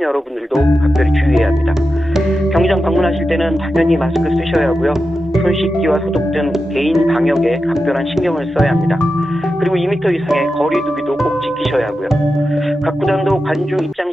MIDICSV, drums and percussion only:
0, 0, Header, 1, 2, 480
1, 0, Start_track
1, 0, Tempo, 800000
1, 331, Time_signature, 4, 2, 24, 8
1, 4171, Tempo, 818554
1, 5131, Tempo, 868307
1, 6571, Tempo, 936037
1, 7973, End_track
2, 0, Start_track
2, 0, Title_t, "Kendang"
2, 331, Note_on_c, 9, 63, 54
2, 391, Note_off_c, 9, 63, 0
2, 453, Note_on_c, 9, 62, 18
2, 513, Note_off_c, 9, 62, 0
2, 573, Note_on_c, 9, 63, 57
2, 633, Note_off_c, 9, 63, 0
2, 695, Note_on_c, 9, 62, 21
2, 755, Note_off_c, 9, 62, 0
2, 822, Note_on_c, 9, 63, 51
2, 822, Note_on_c, 9, 64, 42
2, 882, Note_off_c, 9, 63, 0
2, 882, Note_off_c, 9, 64, 0
2, 941, Note_on_c, 9, 62, 24
2, 1001, Note_off_c, 9, 62, 0
2, 1060, Note_on_c, 9, 63, 64
2, 1060, Note_on_c, 9, 64, 61
2, 1120, Note_off_c, 9, 63, 0
2, 1120, Note_off_c, 9, 64, 0
2, 1178, Note_on_c, 9, 62, 23
2, 1238, Note_off_c, 9, 62, 0
2, 1295, Note_on_c, 9, 64, 78
2, 1355, Note_off_c, 9, 64, 0
2, 1418, Note_on_c, 9, 62, 21
2, 1478, Note_off_c, 9, 62, 0
2, 1539, Note_on_c, 9, 64, 49
2, 1599, Note_off_c, 9, 64, 0
2, 1661, Note_on_c, 9, 62, 22
2, 1721, Note_off_c, 9, 62, 0
2, 1901, Note_on_c, 9, 62, 19
2, 1961, Note_off_c, 9, 62, 0
2, 2139, Note_on_c, 9, 62, 23
2, 2199, Note_off_c, 9, 62, 0
2, 2255, Note_on_c, 9, 63, 54
2, 2315, Note_off_c, 9, 63, 0
2, 2494, Note_on_c, 9, 63, 48
2, 2554, Note_off_c, 9, 63, 0
2, 2616, Note_on_c, 9, 62, 21
2, 2676, Note_off_c, 9, 62, 0
2, 2730, Note_on_c, 9, 63, 46
2, 2730, Note_on_c, 9, 64, 40
2, 2790, Note_off_c, 9, 63, 0
2, 2790, Note_off_c, 9, 64, 0
2, 2854, Note_on_c, 9, 62, 21
2, 2914, Note_off_c, 9, 62, 0
2, 2973, Note_on_c, 9, 63, 58
2, 2973, Note_on_c, 9, 64, 52
2, 3033, Note_off_c, 9, 63, 0
2, 3033, Note_off_c, 9, 64, 0
2, 3095, Note_on_c, 9, 62, 23
2, 3155, Note_off_c, 9, 62, 0
2, 3210, Note_on_c, 9, 64, 71
2, 3270, Note_off_c, 9, 64, 0
2, 3334, Note_on_c, 9, 62, 16
2, 3394, Note_off_c, 9, 62, 0
2, 3570, Note_on_c, 9, 62, 22
2, 3630, Note_off_c, 9, 62, 0
2, 3695, Note_on_c, 9, 64, 41
2, 3755, Note_off_c, 9, 64, 0
2, 3818, Note_on_c, 9, 62, 21
2, 3877, Note_off_c, 9, 62, 0
2, 3928, Note_on_c, 9, 63, 52
2, 3988, Note_off_c, 9, 63, 0
2, 4050, Note_on_c, 9, 62, 20
2, 4110, Note_off_c, 9, 62, 0
2, 4171, Note_on_c, 9, 63, 47
2, 4229, Note_off_c, 9, 63, 0
2, 4291, Note_on_c, 9, 62, 19
2, 4350, Note_off_c, 9, 62, 0
2, 4412, Note_on_c, 9, 63, 52
2, 4470, Note_off_c, 9, 63, 0
2, 4526, Note_on_c, 9, 62, 20
2, 4584, Note_off_c, 9, 62, 0
2, 4647, Note_on_c, 9, 63, 42
2, 4647, Note_on_c, 9, 64, 44
2, 4705, Note_off_c, 9, 63, 0
2, 4705, Note_off_c, 9, 64, 0
2, 4767, Note_on_c, 9, 62, 21
2, 4825, Note_off_c, 9, 62, 0
2, 4888, Note_on_c, 9, 63, 52
2, 4888, Note_on_c, 9, 64, 55
2, 4946, Note_off_c, 9, 63, 0
2, 4946, Note_off_c, 9, 64, 0
2, 5008, Note_on_c, 9, 62, 21
2, 5066, Note_off_c, 9, 62, 0
2, 5134, Note_on_c, 9, 64, 74
2, 5189, Note_off_c, 9, 64, 0
2, 5253, Note_on_c, 9, 62, 19
2, 5308, Note_off_c, 9, 62, 0
2, 5366, Note_on_c, 9, 64, 44
2, 5421, Note_off_c, 9, 64, 0
2, 5485, Note_on_c, 9, 62, 18
2, 5540, Note_off_c, 9, 62, 0
2, 5723, Note_on_c, 9, 62, 21
2, 5778, Note_off_c, 9, 62, 0
2, 5960, Note_on_c, 9, 62, 20
2, 6015, Note_off_c, 9, 62, 0
2, 6081, Note_on_c, 9, 63, 47
2, 6136, Note_off_c, 9, 63, 0
2, 6205, Note_on_c, 9, 62, 18
2, 6261, Note_off_c, 9, 62, 0
2, 6325, Note_on_c, 9, 63, 51
2, 6380, Note_off_c, 9, 63, 0
2, 6452, Note_on_c, 9, 62, 21
2, 6507, Note_off_c, 9, 62, 0
2, 6574, Note_on_c, 9, 63, 44
2, 6574, Note_on_c, 9, 64, 47
2, 6625, Note_off_c, 9, 63, 0
2, 6625, Note_off_c, 9, 64, 0
2, 6690, Note_on_c, 9, 62, 21
2, 6741, Note_off_c, 9, 62, 0
2, 6805, Note_on_c, 9, 63, 61
2, 6805, Note_on_c, 9, 64, 55
2, 6857, Note_off_c, 9, 63, 0
2, 6857, Note_off_c, 9, 64, 0
2, 6925, Note_on_c, 9, 62, 22
2, 6976, Note_off_c, 9, 62, 0
2, 7042, Note_on_c, 9, 64, 79
2, 7093, Note_off_c, 9, 64, 0
2, 7165, Note_on_c, 9, 62, 20
2, 7216, Note_off_c, 9, 62, 0
2, 7403, Note_on_c, 9, 64, 37
2, 7454, Note_off_c, 9, 64, 0
2, 7529, Note_on_c, 9, 64, 33
2, 7580, Note_off_c, 9, 64, 0
2, 7651, Note_on_c, 9, 64, 43
2, 7703, Note_off_c, 9, 64, 0
2, 7778, Note_on_c, 9, 63, 54
2, 7829, Note_off_c, 9, 63, 0
2, 7901, Note_on_c, 9, 63, 57
2, 7952, Note_off_c, 9, 63, 0
2, 7973, End_track
0, 0, End_of_file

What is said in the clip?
여러분들도 각별히 주의해야 합니다. 경기장 방문하실 때는 당연히 마스크 쓰셔야 하고요. 손 씻기와 소독 등 개인 방역에 각별한 신경을 써야 합니다. 그리고 2m 이상의 거리 두기도 꼭 지키셔야 하고요. 각 구단도 관중 입장